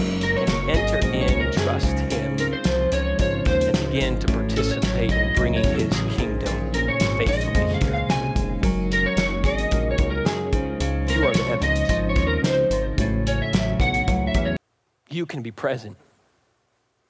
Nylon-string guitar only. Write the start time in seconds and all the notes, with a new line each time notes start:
Already playing: F#3 A#3 C#4 F#4
0.22 D#4
0.49 A#3
0.76 G#4
1.04 A#3
1.31 D#4
1.58 G#4
1.84 C#3
2.11 C#3
2.38 C4
2.66 F3
2.93 D#4
3.20 F3
3.48 C4
3.75 D#4
4.02 F3
4.28 A2
4.56 C#4
4.83 F#3
5.10 E4
5.36 F#3
5.64 C#4
5.91 E4
6.18 A#2
6.46 A#2
6.73 C#4
7.01 G#3
7.28 D#4
7.55 G#3
7.82 C#4
8.09 D#4
8.36 G#3
8.64 F#3
8.91 D#4
9.18 A#3
9.44 G#4
9.72 A#3
9.98 D#4
10.25 G#4
10.52 C#3
10.80 C#3
11.07 C4
11.35 F3
11.61 D#4
11.89 F3
12.18 C4
12.45 D#4
12.73 F3
13.01 A2
13.27 C#4
13.54 F#3
13.81 E4
14.09 F#3
14.36 C#4